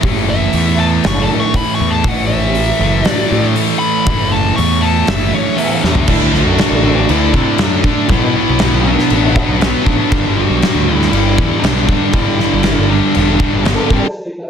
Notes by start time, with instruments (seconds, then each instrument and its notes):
0.03 picked electric bass F#1, distorted electric guitar A2 E3 A3, kick, open hi-hat
0.30 lead electric guitar E5
0.53 picked electric bass E2, open hi-hat
0.78 distorted electric guitar A2 E3 A3, lead electric guitar A5
1.04 picked electric bass F#1, lead electric guitar C#6, snare, open hi-hat
1.22 lead electric guitar A5
1.40 lead electric guitar C#6
1.54 lead electric guitar B5, kick, open hi-hat
1.75 lead electric guitar C#6
1.80 picked electric bass E2
1.91 lead electric guitar A5
2.04 picked electric bass A1, distorted electric guitar A2 E3, kick, open hi-hat
2.08 distorted electric guitar A3, lead electric guitar F#5
2.26 lead electric guitar E5
2.55 open hi-hat
2.80 picked electric bass F#1, distorted electric guitar E3 A3
2.84 distorted electric guitar A2
3.05 lead electric guitar D5, snare, open hi-hat
3.32 picked electric bass A2
3.56 open hi-hat
3.79 lead electric guitar B5
4.06 picked electric bass F#1, distorted electric guitar A2 E3, kick, open hi-hat
4.10 distorted electric guitar A3
4.31 lead electric guitar A5
4.56 picked electric bass E2, lead electric guitar C#6, open hi-hat
4.81 distorted electric guitar E3 A3, lead electric guitar A5
4.85 distorted electric guitar A2
5.07 picked electric bass F#1, lead electric guitar E5, snare, open hi-hat
5.35 lead electric guitar C#5
5.57 lead electric guitar B3 E5, open hi-hat
5.84 picked electric bass E2, lead electric guitar D4, snare
5.95 floor tom
6.08 picked electric bass D2, distorted electric guitar D3 A3 D4, lead electric guitar E4, kick, crash
6.22 picked electric bass D2
6.34 distorted electric guitar D3 A3 D4, lead electric guitar F#4, snare
6.46 picked electric bass F#2
6.58 distorted electric guitar D3 A3 D4, snare, crash
6.71 picked electric bass A1
6.85 distorted electric guitar D3 A3 D4
7.09 picked electric bass D2, distorted electric guitar D3 A3 D4, lead electric guitar E4, crash
7.32 picked electric bass C3, distorted electric guitar D4, kick
7.36 distorted electric guitar D3 A3 D4
7.58 picked electric bass F#2, distorted electric guitar D3 A3, lead electric guitar D4, snare, crash
7.63 distorted electric guitar D4
7.84 distorted electric guitar D3 A3 D4, lead electric guitar D4, kick
8.08 picked electric bass B1, distorted electric guitar B2, lead electric guitar E4, kick, crash
8.12 distorted electric guitar F#3 B3
8.23 picked electric bass B2
8.36 distorted electric guitar B2 F#3 B3
8.49 picked electric bass B1
8.59 distorted electric guitar B2 F#3, snare, crash
8.63 distorted electric guitar B3
8.73 picked electric bass B1
8.84 distorted electric guitar B2 F#3 B3, lead electric guitar D4
8.99 snare
9.10 picked electric bass A1, distorted electric guitar B2 F#3 B3, crash
9.35 distorted electric guitar B2 F#3 B3, kick
9.39 distorted electric guitar B3
9.48 picked electric bass B1
9.60 picked electric bass B1, distorted electric guitar B2 F#3 B3, lead electric guitar B3, snare, crash
9.84 picked electric bass A1, distorted electric guitar B2 F#3, lead electric guitar D4, kick
9.89 distorted electric guitar B3
10.12 picked electric bass G1, distorted electric guitar G2 D3 G3, kick, crash
10.26 picked electric bass G1
10.35 distorted electric guitar G2, lead electric guitar F#4
10.39 distorted electric guitar D3 G3
10.50 picked electric bass B1
10.62 distorted electric guitar G2 D3 G3, snare, crash
10.75 picked electric bass D2
10.88 distorted electric guitar G2 D3 G3
10.93 lead electric guitar E4
11.02 snare
11.10 picked electric bass G1, distorted electric guitar G2, lead electric guitar E4, crash
11.14 distorted electric guitar D3 G3
11.36 picked electric bass E2, distorted electric guitar G2 G3, kick
11.40 distorted electric guitar D3 G3
11.60 picked electric bass B1, lead electric guitar D4, crash
11.65 distorted electric guitar G2 D3 G3, snare
11.86 lead electric guitar D4, kick
11.90 distorted electric guitar G2 D3 G3
12.13 picked electric bass G1, distorted electric guitar G2 D3 G3, lead electric guitar E4, kick, crash
12.27 picked electric bass G2
12.39 distorted electric guitar G2 D3 G3, snare
12.53 picked electric bass G1
12.63 distorted electric guitar G2 D3 G3, snare, crash
12.78 picked electric bass G1
12.88 distorted electric guitar G2 D3 G3, lead electric guitar D4
13.15 picked electric bass E1, distorted electric guitar G2 D3 G3, crash
13.38 distorted electric guitar G2 G3, kick
13.43 distorted electric guitar D3 G3
13.54 picked electric bass G1
13.62 distorted electric guitar G2, lead electric guitar B3, crash
13.66 picked electric bass G1, distorted electric guitar G2 D3 G3, snare
13.90 distorted electric guitar G2 D3 G3, picked electric bass G2, lead electric guitar C4, kick